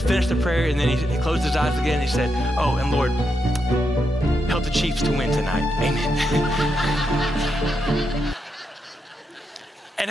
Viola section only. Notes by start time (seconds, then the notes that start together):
0.05 B3 F#4
0.30 D3 B3
0.56 F#3 D4
0.82 B3 F#4
1.09 D3 B3
1.35 F#3 D4
1.62 B3 F#4
1.88 D3 B3
2.13 B3 F#4
2.40 D3 B3
2.66 F#3 D4
2.92 B3 F#4
3.19 D3 B3
3.44 F#3 D4
3.70 B3 F#4
3.96 D3 B3
4.23 A3 F4
4.48 D3 A3
4.75 F3 D4
5.01 A3 F4
5.26 D3 A3
5.53 F3 D4
5.79 A3 F4
6.05 D3 A3
6.32 A3 F4
6.57 D3 A3
6.84 F3 D4
7.09 A3 F4
7.35 D3 A3
7.61 F3 D4
7.88 A3 F4
8.13 D3 A3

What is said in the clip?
finished the prayer, and then he, he closed his eyes again, and he said, Oh, and Lord, help the Chiefs to win tonight. Amen. and